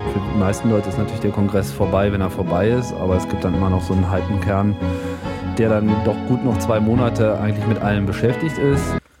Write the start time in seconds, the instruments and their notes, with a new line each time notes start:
Already playing: violin section G#4
0.05 double bass section C#2, cello section C#3, viola section G#3 F4, violin section C#5 F5
0.26 double bass section C#2, cello section C#3, viola section G#3
0.48 double bass section C#2, cello section C#3, viola section F3
0.92 double bass section C#2, cello section C#3, viola section A#3
1.37 viola section G#3
1.58 double bass section C#2, cello section C#3
1.80 double bass section E1, cello section E2, french horn section G#3 B3, viola section E4, violin section B4 G#5
2.02 cello section E2, viola section E4, violin section B4
2.23 cello section E2, viola section E4, violin section G#4
2.45 cello section E2, viola section E4, violin section B4
2.66 cello section E2, viola section E4, violin section B4
3.10 cello section E2, viola section E4, violin section B4
3.31 cello section E2, viola section E4, violin section B4
3.52 double bass section F1, cello section F2, french horn section B3 C#4, viola section C#4, violin section B4
3.74 cello section F2, viola section C#4, violin section B4
3.95 cello section F2, viola section C#4, violin section G#4
4.16 cello section F2, viola section C#4, violin section B4
4.37 cello section F2, viola section C#4, violin section B4
4.80 cello section F2, viola section C#4, violin section B4
5.01 cello section F2, viola section C#4, violin section B4
5.23 double bass section F#1, cello section F#2, french horn section A3, viola section C#4, violin section A4 F#5
5.44 cello section F#2, viola section C#4, violin section A4
5.66 cello section F#2, viola section C#4, violin section F#4
5.87 cello section F#2, viola section C#4, violin section A4
6.08 cello section F#2, viola section C#4, violin section A4
6.51 cello section F#2, viola section C#4, violin section A4
6.72 cello section F#2, viola section C#4, violin section A4
6.94 double bass section G#1, cello section G#2, french horn section G#3 C#4, viola section C#4, violin section G#4 D#5
7.16 cello section G#2, viola section C#4, violin section G#4
7.38 cello section G#2, viola section C#4, violin section D#4
7.59 cello section G#2, viola section C#4, violin section G#4
7.81 double bass section B1, cello section B2, french horn section A3 D#4, viola section B3, violin section A4
8.26 cello section B2, viola section B3, violin section A4, oboe B4
8.49 cello section B2, viola section B3, violin section A4
8.70 double bass section E1, cello section E2, timpani E2, french horn section G#3 E4, viola section B3 G#4, violin section E4 G#5, oboe G#4
8.93 viola section B3 G#4, violin section G#5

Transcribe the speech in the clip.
Für die meisten Leute ist natürlich der Kongress vorbei, wenn er vorbei ist, aber es gibt dann immer noch so einen halben Kern, der dann doch gut noch zwei Monate eigentlich mit allem beschäftigt ist.